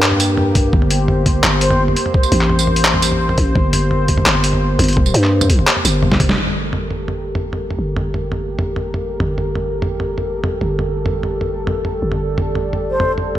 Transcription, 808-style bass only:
Already playing: G2
0.73 G1
1.43 G1
2.32 A1
3.38 A1
3.56 G1
4.26 G1
4.79 G1
5.14 G2
5.85 G1
6.38 G1
7.79 G1
9.20 G1
10.61 G1
12.02 G1

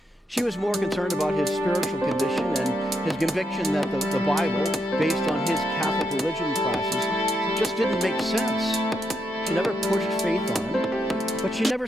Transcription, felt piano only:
0.74 G3
1.10 G3
1.29 G3
1.65 G3
2.01 C4
2.20 G4
2.38 A#3
3.65 G3
4.01 G3
4.20 G3
4.56 G3
4.92 C4
5.10 G4
5.29 A#3
5.83 G3
6.56 G3
6.92 G3
7.10 G3
7.47 G3
7.83 C4
8.01 G4
8.19 A3
9.47 G3
9.83 G3
10.01 G3
10.38 G3
10.74 C4
10.92 G4
11.10 A3

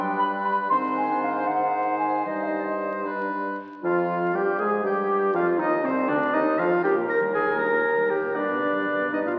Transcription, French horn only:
Already playing: G3
0.70 D#3
1.48 D#3
2.26 G3
3.06 G3
3.83 F3
4.34 G3
4.60 G#3
4.84 G3
5.34 F3
5.59 D#3
5.84 C3
6.09 D3
6.34 D#3
6.59 F3
6.84 G2
6.97 A#2
7.08 D#3
7.21 G3
7.34 D#3
7.46 A#2
7.58 G2
7.72 A#2
7.84 D#3
7.97 G3
8.11 D#3
8.23 A#2
8.35 G2
8.48 B2
8.61 D3
8.74 G3
8.87 D3
8.99 B2
9.14 G2
9.26 B2

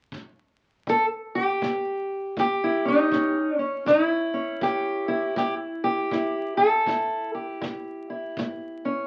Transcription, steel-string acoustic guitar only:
0.87 A2 A4
1.35 G4
1.62 A2
2.37 A2 G4
2.64 E4
2.85 C#4 D#4
3.12 A2 C#4
3.58 C#4
3.86 A2 E4
4.34 C#4
4.61 A2 G4
5.08 E4
5.36 A2 G4
5.84 G4
6.12 A2 E4
6.57 A4
6.87 A2 E4
7.35 G4
7.61 A2
8.10 E4
8.39 A2
8.85 C#4

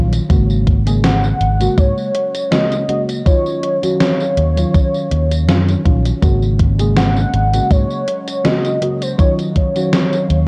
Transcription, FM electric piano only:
Already playing: D#3 F#3 C#4 F4
0.29 C#3 G#3 A#3 F#4
0.86 C#3 G#3 A#3 G#4
1.60 C#3 G#3 A#3 F#4
2.51 C#3 G#3 A#3 F#4
2.88 C#3 G#3 A#3 F#4
3.25 D#3 F#3 C#4 F4
3.82 D#3 F#3 C#4 F#4
4.56 D#3 F#3 C#4 F4
5.47 D#3 F#3 C#4 F4
5.85 D#3 F#3 C#4 F4
6.22 C#3 G#3 A#3 F#4
6.79 C#3 G#3 A#3 G#4
7.53 C#3 G#3 A#3 F#4
8.44 C#3 G#3 A#3 F#4
8.81 C#3 G#3 A#3 F#4
9.18 D#3 F#3 C#4 F4
9.75 D#3 F#3 C#4 F#4

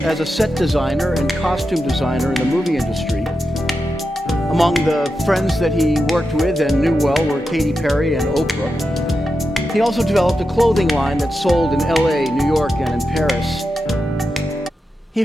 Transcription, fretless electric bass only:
0.39 E1
1.89 E1
2.35 D2
2.79 E1
3.09 E1
4.29 A1
4.76 G1
5.19 A1
6.69 A1
7.16 G1
7.59 A1
7.89 A1
8.19 E1
8.36 E1
8.50 E1
9.10 E1
9.57 D2
10.00 E1
11.49 E1
11.96 D2
12.39 E1
12.69 E1
13.89 A1
14.36 G1

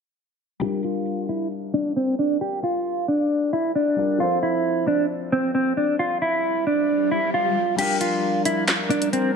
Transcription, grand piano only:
0.60 G3 D4 F4
0.64 A#4
3.96 G3 D4 F4 A#4
4.18 F3 C4 A4
4.23 C5
7.77 G3 D4 F4
7.81 A#4

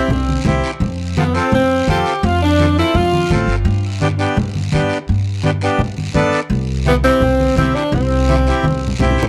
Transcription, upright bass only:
0.08 C2
0.45 C2
0.80 F2
1.52 F2
1.87 F2
2.23 F2
2.94 F2
3.30 A1
3.47 G1
3.65 G2
4.37 G2
4.73 G2
5.09 G2
5.78 G2
6.14 G2
6.50 C2
7.20 C2
7.56 C2
7.92 C2
8.63 C2
8.99 C2

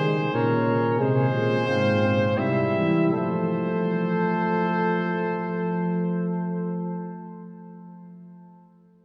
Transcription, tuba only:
Already playing: D#3
0.34 A#2
0.99 C3
1.33 A#2
1.67 G#2
2.39 C3
2.77 E3
3.14 F3

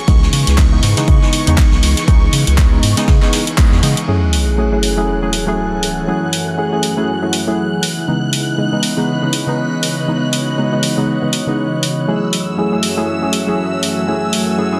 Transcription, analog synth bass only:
0.08 C#2
0.33 C#3
0.47 C#2
0.83 G#2
1.08 C#3
1.47 E2
1.72 B1
1.83 C#2
2.08 C#2
2.33 C#3
2.47 C#2
2.83 G#2
3.08 C#3
3.72 E2
3.83 C#3

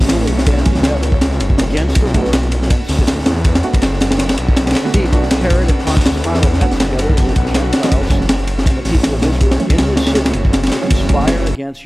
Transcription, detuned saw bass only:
Already playing: A1
0.28 B1
0.76 C#2
1.40 F#1
1.77 C#2
1.96 B1
2.89 D2
3.26 E2
3.74 F#1
4.38 B1
4.94 B1
5.87 D2
6.24 E2
6.72 F#1
7.36 B1
7.92 F#1
8.85 A1
9.22 B1
9.70 C#2
10.34 F#1
10.91 F#1

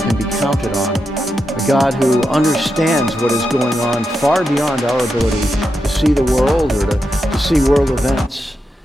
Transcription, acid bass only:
0.10 G3
0.21 G3
0.31 G#3
0.42 G3
0.63 B3
0.74 G3
0.85 G#3
0.95 G#3
1.06 G3
1.17 D4
1.27 G3
1.49 B3
1.59 G3
1.70 G#3
1.80 G#3
1.91 G#3
2.02 A#3
2.12 G#3
2.34 C4
2.44 G#3
2.55 A#3
2.66 G#3
2.76 G#3
2.87 A#3
2.97 G#3
3.19 C4
3.29 G#3
3.40 A#3
3.51 G#3
3.61 G#3
3.72 A#3
3.83 G#3
3.93 G#3
4.04 G#3
4.14 A#3
4.25 G#3
4.36 G#3
4.46 G#3
4.57 G#3
4.68 G#3
4.78 G#3
4.89 G#3
5.00 G#3
5.10 G#3
5.21 G3
5.32 G3
5.42 G3
5.53 G#3
5.63 G3
5.74 F#3
6.06 G3
6.17 G3
6.27 G3
6.38 G#3
6.49 G3
6.70 D4
6.80 G3
6.91 G3
7.02 G3
7.12 G3
7.23 G#3
7.34 G3
7.44 F#3
7.76 G3
7.87 G3
7.97 G3
8.08 G#3
8.19 G3

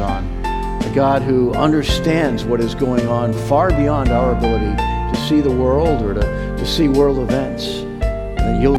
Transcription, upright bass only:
Already playing: F1
0.80 A1
1.53 G1
1.89 F1
2.98 A1
3.70 A1
4.06 A#1
5.14 D2
5.86 F1
6.21 G1
7.30 A#1
8.02 G1
8.39 F1

